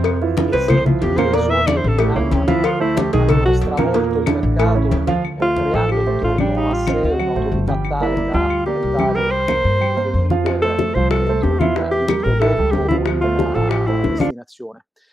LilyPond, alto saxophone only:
\new Staff \with { instrumentName = "Alto saxophone" } { \time 4/4 \key d \minor \tempo 4 = 184 r4. b'8 c''8 e'8 g'8 c''8 | d''8 e''8 \tuplet 3/2 { d''8 c''8 a'8 } g'8 bes8 cis'8 e'8 | f'8 e'8 g'8 gis'8 a'8 fis'8 r4 | r1 |
r8 f'4 a'8 g'4 f'8 d'8 | ees'8 f'4 fis'2 r8 | r8 e'4 f'4 g'4. | bes'8 c''2. r8 |
r8 a'4 c''8 a'4 g'8 f'8 | r8 g'4 bes'8 a'4 g'8 e'8 | r8 f'4 a'8 g'8 e'4 d'8 | }